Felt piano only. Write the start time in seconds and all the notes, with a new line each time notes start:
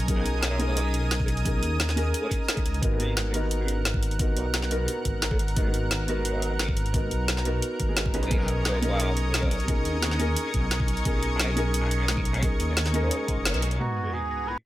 Already playing: C#4 D#4 G#4 A#4
0.07 C#4 D#4 G#4 A#4
0.59 C#4 D#4 G#4 A#4
1.45 C#4 D#4 G#4 A#4
1.96 C#4 D#4 G#4 A#4
2.81 B3 D#4 F#4 A#4
3.33 B3 D#4 F#4 A#4
4.19 B3 D#4 F#4 A#4
4.70 B3 D#4 F#4 A#4
5.56 B3 D#4 F#4 A#4
6.07 B3 D#4 F#4 A#4
6.93 B3 D#4 F#4 A#4
7.45 B3 D#4 F#4 A#4
7.88 B3 D#4 F#4 G#4
8.14 C#4 D#4 G#4 B4
8.30 C#4 D#4 G#4 A#4
8.81 C#4 D#4 G#4 A#4
9.67 C#4 D#4 G#4 A#4
10.19 C#4 D#4 G#4 A#4
11.05 C#4 D#4 G#4 A#4
11.56 C#4 D#4 G#4 A#4
12.42 C#4 D#4 G#4 A#4
12.93 C#4 D#4 G#4 A#4
13.79 G#2 B3 D#4 F#4 A#5